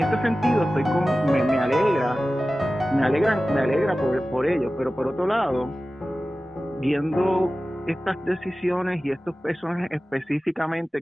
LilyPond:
\new Staff \with { instrumentName = "Grand piano" } { \time 3/4 \key gis \phrygian \tempo 4 = 120 << { fis''4 gis''4 fis''8 dis''8 | cis''16 dis''16 e''8 b'4 cis''8 dis''16 e''16 | dis''8 fis''4 e''16 cis''16 dis''8 bis'8 | cis''2.~ |
cis''2 r4 | <cis, gis, eis gis cis' eis'>2.~ | <cis, gis, eis gis cis' eis'>2. | } \\ { gis,,4 <dis bis fis'>4 <dis bis fis'>4 | a,,4 <cis cis' gis'>4 <cis cis' gis'>4 | gis,,4 <dis bis gis'>4 <dis bis gis'>4 | cis,4 <e cis' gis'>4 <e cis' gis'>4 |
cis,4 <e cis' gis'>4 <e cis' gis'>4 | r2. | r2. | } >> }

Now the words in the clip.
ese sentido estoy con me, me alegra me alegran me alegra por, por ellos pero por otro lado viendo estas decisiones y estos personajes específicamente